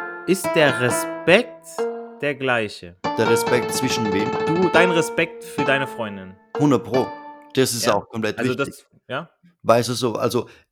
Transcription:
Already playing: shamisen F3, koto F4 A4
0.44 koto E4
0.59 shamisen A3
0.66 shamisen F3, koto F4
0.89 shamisen E3, koto E4
1.78 shamisen A#3
3.04 shamisen D4, koto D5
3.25 shamisen A#3, koto A#4
3.47 shamisen A3, koto A4
3.55 koto A4
3.62 koto A4
3.69 koto A4
3.74 koto A4
3.83 koto A4
3.90 koto A4
3.97 koto A4
4.05 koto A4
4.12 koto A4
4.19 koto A4
4.26 koto A4
4.33 shamisen A3, koto A4
4.40 koto A4
4.47 koto A4
4.56 koto A4
4.62 koto A4
4.74 shamisen A#3, koto A#4
5.58 koto A4
5.66 shamisen A3
6.55 shamisen A#3
6.94 shamisen D4, koto D5

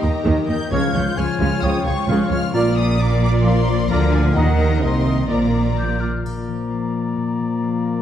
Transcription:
Already playing: harp D#3 G3 G4 A#4, viola section D#4, violin section G4 A#4, clarinet D#5
0.02 cello section D#2, double bass section D#2, viola section D#3, harp D#4, oboe D#5, flute G5, violin section A#5
0.25 cello section D#2, double bass section D#2, viola section D#3, harp G4, oboe D#5, flute G5
0.48 cello section D#2, double bass section D#2, viola section D#3, harp A#4, oboe D#5, flute G5, violin section G6
0.71 cello section C#2, double bass section C#2, harp C#3, viola section C#3 F4, trombone section C#3 F3, french horn section G#3 F4, violin section F4 C#5 G#6, trumpet C#5, oboe C#5, clarinet F5, flute F5
0.94 cello section C#2, double bass section C#2, harp F3, viola section G#3, oboe C#5, flute F5, violin section G6
1.17 cello section C#2, double bass section C#2, viola section F3, harp C#5, oboe C#5, flute F5, clarinet G#5, violin section F6
1.39 cello section C#2, double bass section C#2, viola section C#3, harp F4, oboe C#5, flute F5, violin section F6
1.61 cello section C#2, double bass section C#2, trombone section C#3 F3, viola section G#3, french horn section G#3, harp C#4, trumpet C#5, oboe C#5, flute F5, clarinet G5, violin section D#6
1.65 french horn section F4
1.84 cello section C#2, double bass section C#2, harp F3, viola section F3, oboe C#5, flute F5, violin section C#6
2.07 cello section C#2, double bass section C#2, viola section C#3, harp C#5, oboe C#5, clarinet F5, flute F5
2.30 cello section C#2, double bass section C#2, viola section G#3, harp F4, oboe C#5, flute F5, violin section F6
2.52 double bass section A#1, trombone section A#2 F3, harp A#2, cello section A#2, viola section A#3 F4, french horn section A#3 F4, violin section A#4 D5 F6, trumpet D5, clarinet D5, oboe D5, flute A#5
2.76 harp A#3, oboe D5, flute A#5, violin section D#6
2.99 viola section A#3 F4, violin section A#4 D5 D6, harp D5, oboe D5, flute A#5
3.22 harp F4, oboe D5, flute A#5, violin section D6
3.42 trombone section A#2 F3, harp F3, french horn section A#3 F4, trumpet D5, violin section C6
3.46 oboe D5, flute A#5
3.67 harp A#3, oboe D5, flute A#5
3.90 double bass section D2, cello section D3, viola section A#3 F4, violin section A#4 D5 A#5, harp D5, oboe D5, clarinet F5, flute A#5
4.14 harp F4, oboe D5, violin section G#5, flute A#5
4.34 double bass section D#2, trombone section A#2 D#3, cello section D#3, harp D#3, viola section A#3 D#4, french horn section A#3 A#4, violin section A#4 D#5 F#5, trumpet D#5, clarinet F#5, flute A#5
4.38 oboe D#5
4.60 harp D#4, oboe D#5, violin section A#5, flute A#5
4.83 double bass section C2, cello section C3, harp A#4, clarinet D#5, oboe D#5, flute A#5, violin section C6
5.08 oboe D#5, flute A#5
5.28 double bass section A#1, trombone section A#2 F3, cello section A#2, harp A#2, french horn section A#3 A#4, viola section A#3 F4, violin section A#4 D5 A#5, oboe D5, trumpet D5, clarinet D5
5.33 flute A#5
5.54 harp A#3, oboe D5, flute A#5
5.78 oboe D5, harp D5, flute G6
6.00 harp F4, oboe D5, flute F6
6.25 harp A#2, french horn section A#3, clarinet F4, oboe D5, flute A#5, triangle
6.48 harp F3
6.71 harp F4
6.94 harp A#4
7.16 harp A#2
7.39 harp F3
7.62 harp F4
7.85 harp A#4

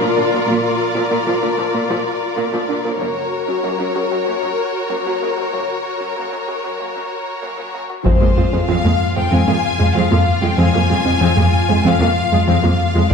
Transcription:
Already playing: viola section F4, violin section A#4 D5
0.00 cello section A#2, viola section F3, synth arpeggio sound D4
0.16 cello section A#2, viola section D3, synth arpeggio sound D4
0.32 cello section A#2, viola section F3, synth arpeggio sound A#4
0.48 double bass section A#1, cello section A#2, synth arpeggio sound A#3, viola section A#3
0.95 cello section A#2, viola section F3, synth arpeggio sound F4
1.11 cello section A#2, viola section A#3, synth arpeggio sound A#3
1.27 cello section A#2, viola section F3, synth arpeggio sound F4
1.42 cello section A#2, viola section D3, synth arpeggio sound A#4
1.59 cello section A#2, viola section F3, synth arpeggio sound A#4
1.74 cello section A#2, viola section A#3, synth arpeggio sound A#3
1.90 cello section A#2, viola section F3, synth arpeggio sound F4
2.37 cello section A#2, viola section A#3, synth arpeggio sound A#3
2.53 cello section A#2, viola section F3, synth arpeggio sound D4
2.69 cello section A#2, viola section D3, synth arpeggio sound D4
2.84 cello section A#2, viola section F3, synth arpeggio sound A#4
3.00 double bass section F#1, cello section F#2, synth arpeggio sound F#3, viola section A#3 F#4, violin section A#4 C#5
3.48 cello section F#2, viola section F#3, synth arpeggio sound C#4
3.64 cello section F#2, synth arpeggio sound F#3, viola section A#3
3.79 cello section F#2, viola section F#3, synth arpeggio sound C#4
3.95 cello section F#2, viola section C#3, synth arpeggio sound F#4
4.11 cello section F#2, viola section F#3, synth arpeggio sound F#4
4.26 cello section F#2, synth arpeggio sound F#3, viola section A#3
4.42 cello section F#2, viola section F#3, synth arpeggio sound C#4
4.90 cello section F#2, synth arpeggio sound F#3, viola section A#3
5.06 cello section F#2, viola section F#3, synth arpeggio sound A#3
5.22 cello section F#2, viola section C#3, synth arpeggio sound A#3
5.37 cello section F#2, viola section F#3, synth arpeggio sound F#4
5.53 double bass section F#1, cello section F#2, synth arpeggio sound F#3, viola section A#3
6.01 cello section F#2, viola section F#3, synth arpeggio sound C#4
6.16 cello section F#2, synth arpeggio sound F#3, viola section A#3
6.32 cello section F#2, viola section F#3, synth arpeggio sound C#4
6.48 cello section F#2, viola section C#3, synth arpeggio sound F#4
6.64 cello section F#2, viola section F#3, synth arpeggio sound F#4
6.79 cello section F#2, synth arpeggio sound F#3, viola section A#3
6.95 cello section F#2, viola section F#3, synth arpeggio sound C#4
7.43 cello section F#2, synth arpeggio sound F#3, viola section A#3
7.58 cello section F#2, viola section F#3, synth arpeggio sound A#3
7.74 cello section F#2, viola section C#3, synth arpeggio sound A#3
7.89 cello section F#2, viola section F#3, synth arpeggio sound F#4
8.05 cello section F2, synth arpeggio sound F3, viola section G#3 C4, violin section F4 C5 F5, taiko
8.21 cello section F2, viola section G#3 A#3, synth arpeggio sound F4
8.37 cello section F2, viola section G#3 C4, synth arpeggio sound F4
8.53 cello section F2, viola section G#3, synth arpeggio sound C4
8.69 cello section F2, synth arpeggio sound F3, viola section G#3 C4, violin section F5
8.85 cello section F2, viola section G#3 A#3, synth arpeggio sound G#3
9.16 cello section F2, viola section G#3, synth arpeggio sound C4, violin section G5
9.32 cello section F2, synth arpeggio sound F3, viola section G#3 C4, violin section G#5
9.48 cello section F2, viola section G#3 A#3, synth arpeggio sound C4
9.79 cello section F2, synth arpeggio sound G#3, viola section G#3
9.95 cello section F2, synth arpeggio sound F3, viola section G#3 C4, violin section F5
10.11 cello section F2, viola section G#3 A#3, synth arpeggio sound F4
10.42 cello section F2, viola section G#3, synth arpeggio sound F4, violin section G5
10.58 cello section F2, synth arpeggio sound F3, viola section G#3 C4, violin section G#5
10.74 cello section F2, viola section G#3 A#3, synth arpeggio sound F4
10.90 cello section F2, viola section G#3 C4, synth arpeggio sound F4
11.06 cello section F2, viola section G#3, synth arpeggio sound C4
11.21 cello section F2, synth arpeggio sound F3, viola section G#3 C4
11.37 cello section F2, synth arpeggio sound G#3, viola section G#3 A#3
11.69 cello section F2, viola section G#3, synth arpeggio sound C4
11.84 cello section F2, synth arpeggio sound F3, viola section G#3 C4, violin section F5
12.00 cello section F2, viola section G#3 A#3, synth arpeggio sound C4
12.32 cello section F2, viola section G#3, synth arpeggio sound G#3
12.48 cello section F2, synth arpeggio sound F3, viola section G#3 C4, violin section F5
12.64 cello section F2, viola section G#3 A#3, synth arpeggio sound F4
12.95 cello section F2, viola section G#3, synth arpeggio sound F4
13.11 synth arpeggio sound D3, violin section F4

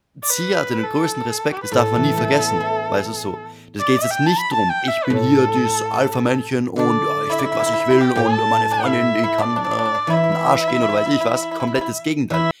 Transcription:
0.23 erhu D5
0.30 erhu B4
0.84 erhu A4
1.52 erhu G4
1.63 erhu B4
1.72 guzheng A2, erhu A4
1.96 guzheng E3
2.17 guzheng A3
2.39 guzheng B3
2.60 guzheng E4
3.80 erhu D5
3.98 erhu E5
4.10 erhu G5
4.26 erhu A5
4.39 erhu B5
4.54 erhu A5
4.70 erhu G5
4.88 erhu E5
5.05 erhu B4
5.10 guzheng A2
5.15 erhu A4
6.76 guzheng D3, pipa D4, erhu D5
7.30 pipa E4, erhu E5
7.39 erhu D5
7.44 pipa E4, erhu E5
7.52 pipa E4
7.60 pipa E4
7.66 pipa E4
7.73 pipa E4
7.80 pipa E4
7.91 pipa E4
8.00 pipa G4, erhu G5
8.16 guzheng A2, pipa A4
8.20 erhu A5
8.71 pipa E4, erhu E5
9.24 pipa E4
9.38 pipa D4, erhu D5
9.56 pipa D4
9.61 pipa D4, erhu D5
9.71 pipa D4
9.79 pipa D4
9.85 pipa D4
9.94 pipa D4
10.07 guzheng E3, pipa E4
10.13 erhu E5
10.17 pipa E4
10.24 pipa E4
10.32 pipa E4
10.39 pipa E4
10.46 pipa E4
10.52 pipa E4
10.60 pipa E4
10.68 pipa E4
10.76 pipa E4
10.82 pipa E4
10.89 pipa E4
10.98 pipa E4
11.06 pipa E4
11.21 pipa E4
11.25 pipa E4
11.35 pipa E4
11.42 pipa E4
11.51 pipa E4
11.60 pipa E4
11.67 pipa E4
11.75 pipa E4
11.81 pipa E4
12.30 guzheng E3, pipa E4, erhu E5

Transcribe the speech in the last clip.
sie hatte den größten Respekt, das darf man nie vergessen. Weißt du so? Das geht jetzt nicht drum, ich bin hier dieses Alpha-Männchen und äh, ich fick, was ich will und meine Freundin, die kann äh, einen Arsch gehen oder weiß ich was. Komplettes Gegenteil.